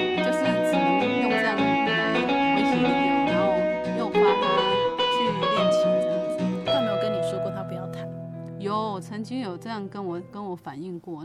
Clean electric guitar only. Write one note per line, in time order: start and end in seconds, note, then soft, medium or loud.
0.00 0.17 F#4 loud
0.18 0.44 D#4 loud
0.46 0.71 D#4 loud
0.73 0.99 C#4 loud
1.01 1.30 B3 loud
1.30 1.56 A3 loud
1.58 1.84 C#4 loud
1.87 2.15 A3 loud
2.15 2.20 B3 loud
2.29 2.55 C#4 loud
2.57 2.71 C#4 loud
2.72 2.84 B3 loud
2.85 3.26 C#4 loud
3.27 4.08 D#4 medium
4.15 4.28 G#4 medium
4.28 4.42 B4 medium
4.42 4.56 C#5 loud
4.58 4.83 B4 medium
4.99 5.25 B4 loud
5.43 5.57 C#5 medium
5.57 6.41 D#5 medium
6.68 10.26 E5 medium